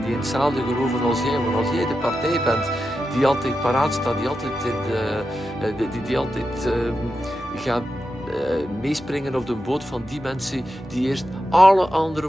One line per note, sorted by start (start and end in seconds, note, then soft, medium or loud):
0.00 0.12 G2 medium
0.00 0.16 C3 loud
0.00 0.74 E3 medium
0.00 3.55 G3 medium
0.00 0.11 A3 loud
0.00 0.14 C4 medium
0.00 0.15 C4 medium
0.00 0.14 E4 medium
0.00 0.15 E4 medium
0.00 1.04 E4 loud
0.00 0.12 C5 loud
0.00 0.14 C5 medium
0.00 0.15 C5 medium
0.00 0.15 E5 medium
0.00 0.15 C6 loud
0.10 2.92 G1 loud
0.10 2.94 G2 loud
0.10 2.92 G2 loud
0.10 2.92 B3 loud
0.10 1.98 B3 loud
0.10 1.05 B3 loud
0.10 2.92 D4 loud
0.10 1.03 G4 loud
0.10 0.58 B4 loud
0.10 2.03 B4 loud
0.10 1.98 B5 loud
0.36 0.73 D3 medium
0.57 0.96 B3 medium
0.57 1.04 A4 loud
0.82 1.20 D4 medium
0.82 1.28 D5 medium
1.05 1.54 E4 loud
1.05 2.01 G4 loud
1.05 2.02 A4 loud
1.05 1.45 D5 medium
1.05 4.95 B5 medium
1.29 1.69 D4 medium
1.29 2.00 D5 medium
1.53 2.02 D4 loud
1.53 1.93 D5 medium
1.53 4.36 D6 medium
1.79 2.17 D4 medium
2.01 2.96 B3 medium
2.01 2.40 B3 medium
2.01 2.49 E4 loud
2.01 2.95 E4 loud
2.01 2.95 G4 medium
2.01 3.66 D5 medium
2.01 2.96 E5 loud
2.01 2.96 E6 loud
2.26 2.64 D3 medium
2.49 3.18 D3 medium
2.49 2.87 B3 medium
2.49 2.96 D4 medium
2.73 3.11 D3 medium
2.95 5.75 G1 loud
2.95 5.82 G2 medium
2.95 5.75 G2 medium
2.95 3.43 B3 medium
2.95 5.61 B3 medium
2.95 4.37 D4 loud
2.95 5.61 D4 medium
2.95 4.81 G4 loud
2.95 3.89 G4 medium
2.95 4.35 D5 loud
2.95 4.37 D6 loud
2.95 4.34 D6 loud
3.19 5.31 D3 medium
3.19 3.58 B3 medium
3.43 3.82 D3 medium
3.43 3.90 A3 medium
3.43 6.25 D4 medium
3.67 4.06 D4 medium
3.67 4.12 D5 medium
3.90 4.36 B3 medium
3.90 5.75 G4 medium
3.90 4.85 B4 medium
3.90 4.29 D5 medium
4.13 4.52 D4 medium
4.13 4.83 D5 medium
4.37 4.83 B3 loud
4.37 4.84 D4 loud
4.37 4.86 D5 loud
4.37 4.76 D5 medium
4.37 7.21 D6 medium
4.37 4.83 D6 loud
4.37 4.84 D6 loud
4.61 4.99 D4 medium
4.84 5.78 G3 medium
4.84 5.22 B3 medium
4.84 5.31 D4 medium
4.84 5.80 E4 medium
4.84 5.81 G4 loud
4.84 5.78 B4 medium
4.84 6.48 D5 medium
4.84 5.78 G5 loud
4.84 5.79 G5 loud
5.09 5.46 D3 medium
5.32 5.83 D3 medium
5.32 5.70 B3 medium
5.32 5.79 E4 medium
5.55 5.79 D3 medium
5.78 8.66 B1 medium
5.78 8.64 B1 medium
5.78 5.85 B2 soft
5.78 8.66 B2 medium
5.78 7.18 A3 medium
5.78 7.65 B3 medium
5.78 7.65 D4 medium
5.78 6.24 D4 medium
5.78 6.73 D4 medium
5.78 6.71 F#4 medium
5.78 7.22 A4 loud
5.78 6.73 D5 medium
5.78 6.91 A5 loud
5.78 7.18 A5 loud
5.86 5.92 B2 soft
5.93 5.99 B2 soft
6.03 6.40 F#2 medium
6.15 6.21 B2 soft
6.22 6.28 B2 soft
6.22 6.63 B3 medium
6.22 6.72 D4 medium
6.26 6.36 B2 soft
6.26 9.16 D4 medium
6.37 6.44 B2 soft
6.45 6.51 B2 soft
6.45 6.95 D5 medium
6.50 6.59 B2 soft
6.50 6.87 D4 medium
6.60 6.66 B2 soft
6.67 6.73 B2 soft
6.73 6.81 B2 soft
6.73 7.69 E4 medium
6.73 7.67 F#4 medium
6.73 7.11 D5 medium
6.73 7.68 D5 medium
6.82 6.88 B2 soft
6.90 6.96 B2 soft
6.97 7.35 D4 medium
6.97 7.68 D5 medium
7.12 7.19 B2 medium
7.20 7.27 B2 soft
7.20 7.68 D4 medium
7.20 7.69 D4 medium
7.20 7.71 D5 medium
7.20 7.59 D5 medium
7.20 7.68 D6 medium
7.20 7.69 D6 loud
7.28 7.35 B2 medium
7.36 7.42 B2 medium
7.43 7.49 B2 medium
7.43 7.84 D4 medium
7.50 7.57 B2 medium
7.58 7.64 B2 medium
7.66 7.73 B2 medium
7.66 8.08 B3 soft
7.66 8.67 B3 medium
7.66 8.17 D4 medium
7.66 8.65 F#4 medium
7.66 8.65 B4 medium
7.70 9.63 B3 medium
7.70 9.63 D4 medium
7.70 8.39 B4 medium
7.70 9.41 D5 medium
7.70 8.68 B5 medium
7.74 7.80 B2 medium
7.81 7.87 B2 medium
7.88 7.95 B2 medium
7.94 8.33 F#2 soft
7.94 8.04 B2 medium
8.13 8.19 B2 medium
8.18 8.27 B2 medium
8.18 11.67 D3 soft
8.18 8.57 B3 soft
8.18 8.67 D4 medium
8.28 8.34 B2 medium
8.36 8.42 B2 medium
8.42 8.82 F#2 soft
8.42 8.50 B2 medium
8.51 8.58 B2 medium
8.59 8.66 B2 medium
8.66 11.38 B1 medium
8.66 11.59 B1 medium
8.66 8.74 B2 medium
8.66 11.67 B2 medium
8.66 9.66 G3 medium
8.66 11.43 B3 medium
8.66 9.56 D4 medium
8.66 11.39 D4 medium
8.66 9.67 G4 medium
8.66 9.54 B4 medium
8.66 9.66 G5 medium
8.66 9.64 G5 medium
8.75 8.82 B2 medium
8.83 8.90 B2 medium
8.91 8.97 B2 medium
8.91 9.32 B3 soft
8.99 9.05 B2 medium
9.07 9.13 B2 medium
9.14 9.20 B2 medium
9.14 12.11 D4 soft
9.22 9.28 B2 medium
9.29 9.36 B2 medium
9.37 9.43 B2 medium
9.37 9.81 D4 soft
9.42 9.51 B2 medium
9.42 9.90 D5 soft
9.52 9.59 B2 medium
9.60 9.67 B2 medium
9.66 9.74 B2 medium
9.66 10.63 F#3 soft
9.66 11.27 B3 medium
9.66 10.12 D4 medium
9.66 11.27 D4 medium
9.66 10.65 F#4 medium
9.66 10.06 D5 soft
9.66 10.64 F#5 medium
9.66 10.65 F#5 medium
9.75 9.83 B2 medium
9.84 9.91 B2 medium
9.91 9.98 B2 medium
9.91 10.31 D4 soft
9.91 10.64 D5 soft
9.99 10.05 B2 medium
10.06 10.14 B2 medium
10.15 10.21 B2 medium
10.15 10.64 E4 medium
10.15 10.55 D5 soft
10.15 12.23 D6 medium
10.22 10.29 B2 medium
10.30 10.36 B2 medium
10.37 10.44 B2 medium
10.37 10.80 D4 soft
10.45 10.51 B2 medium
10.52 10.59 B2 medium
10.60 10.67 B2 medium
10.65 10.74 B2 medium
10.65 11.05 B3 soft
10.65 11.14 F#4 medium
10.65 12.23 D5 soft
10.76 10.82 B2 medium
10.83 10.89 B2 medium
10.90 11.29 F#2 soft
10.90 10.97 B2 medium
10.98 11.05 B2 loud
11.07 11.13 B2 medium
11.13 11.21 B2 medium
11.13 11.54 B2 soft
11.13 11.67 F#3 soft
11.13 11.63 E4 medium
11.13 11.60 C5 medium
11.22 11.29 B2 medium
11.30 11.37 B2 medium
11.38 11.64 F#2 soft
11.38 11.45 B2 medium
11.38 11.87 B3 soft
11.46 11.53 B2 loud
11.54 11.61 B2 medium
11.62 12.23 G1 medium
11.62 12.23 G2 medium
11.62 12.23 G3 medium
11.62 12.23 G4 medium
11.62 12.23 B4 medium
11.62 12.23 D5 medium
11.88 12.23 B3 soft
12.12 12.23 D3 soft
12.12 12.23 D4 soft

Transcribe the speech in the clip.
die in hetzelfde geloven als jij. Want als jij de partij bent die altijd paraat staat, die altijd, in de, eh, die, die, altijd uh, gaat uh, meespringen op de boot van die mensen die eerst alle andere